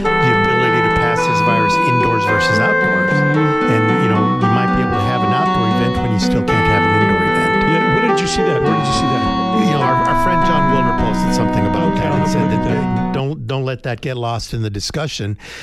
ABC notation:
X:1
M:3/4
L:1/16
Q:1/4=55
K:Em
V:1 name="Bandoneon"
A4 B4 c4 | A3 F G2 F4 z2 | A6 G2 F4 | E4 ^D6 z2 |]
V:2 name="Nylon-string guitar" clef=bass
E,, G, E, B,, E, G, E F E,, A, F, E, | ^D, B, F, B, F, B, F, G, F, B, F, B, | E, B, G, B, G, B, G A A,, C F, A, | B,, B, F, B, F, B, F, G, F, B, F, B, |]